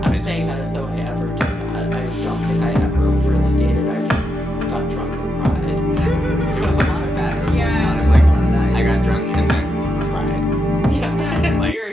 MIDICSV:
0, 0, Header, 1, 4, 480
1, 0, Start_track
1, 0, Tempo, 674157
1, 42, Time_signature, 4, 2, 24, 8
1, 8361, End_track
2, 0, Start_track
2, 0, Title_t, "Ambient pad"
2, 0, Program_c, 0, 92
2, 0, Note_on_c, 0, 52, 80
2, 0, Note_on_c, 0, 57, 86
2, 0, Note_on_c, 0, 62, 70
2, 0, Note_on_c, 0, 67, 76
2, 8361, Note_off_c, 0, 52, 0
2, 8361, Note_off_c, 0, 57, 0
2, 8361, Note_off_c, 0, 62, 0
2, 8361, Note_off_c, 0, 67, 0
2, 8361, End_track
3, 0, Start_track
3, 0, Title_t, "Sub bass"
3, 0, Program_c, 1, 38
3, 42, Note_on_c, 1, 33, 93
3, 1851, Note_on_c, 1, 28, 88
3, 1862, Note_off_c, 1, 33, 0
3, 2060, Note_off_c, 1, 28, 0
3, 2089, Note_on_c, 1, 36, 86
3, 2660, Note_off_c, 1, 36, 0
3, 2921, Note_on_c, 1, 28, 89
3, 3265, Note_off_c, 1, 28, 0
3, 3292, Note_on_c, 1, 28, 86
3, 3862, Note_off_c, 1, 28, 0
3, 3881, Note_on_c, 1, 31, 94
3, 5692, Note_on_c, 1, 38, 84
3, 5703, Note_off_c, 1, 31, 0
3, 5901, Note_off_c, 1, 38, 0
3, 5930, Note_on_c, 1, 35, 82
3, 6500, Note_off_c, 1, 35, 0
3, 7000, Note_on_c, 1, 31, 97
3, 7700, Note_off_c, 1, 31, 0
3, 7720, Note_on_c, 1, 33, 96
3, 8361, Note_off_c, 1, 33, 0
3, 8361, End_track
4, 0, Start_track
4, 0, Title_t, "Drums"
4, 42, Note_on_c, 9, 36, 100
4, 113, Note_off_c, 9, 36, 0
4, 1002, Note_on_c, 9, 26, 85
4, 1002, Note_on_c, 9, 36, 100
4, 1073, Note_off_c, 9, 26, 0
4, 1073, Note_off_c, 9, 36, 0
4, 1961, Note_on_c, 9, 36, 100
4, 2033, Note_off_c, 9, 36, 0
4, 2921, Note_on_c, 9, 26, 92
4, 2922, Note_on_c, 9, 36, 97
4, 2992, Note_off_c, 9, 26, 0
4, 2993, Note_off_c, 9, 36, 0
4, 3881, Note_on_c, 9, 36, 91
4, 3952, Note_off_c, 9, 36, 0
4, 4251, Note_on_c, 9, 45, 49
4, 4322, Note_off_c, 9, 45, 0
4, 4732, Note_on_c, 9, 45, 69
4, 4803, Note_off_c, 9, 45, 0
4, 4842, Note_on_c, 9, 36, 98
4, 4843, Note_on_c, 9, 26, 84
4, 4913, Note_off_c, 9, 36, 0
4, 4914, Note_off_c, 9, 26, 0
4, 5324, Note_on_c, 9, 45, 70
4, 5395, Note_off_c, 9, 45, 0
4, 5803, Note_on_c, 9, 36, 94
4, 5874, Note_off_c, 9, 36, 0
4, 6651, Note_on_c, 9, 45, 75
4, 6722, Note_off_c, 9, 45, 0
4, 6762, Note_on_c, 9, 36, 94
4, 6763, Note_on_c, 9, 26, 82
4, 6833, Note_off_c, 9, 36, 0
4, 6834, Note_off_c, 9, 26, 0
4, 7719, Note_on_c, 9, 36, 95
4, 7790, Note_off_c, 9, 36, 0
4, 8089, Note_on_c, 9, 45, 59
4, 8161, Note_off_c, 9, 45, 0
4, 8361, End_track
0, 0, End_of_file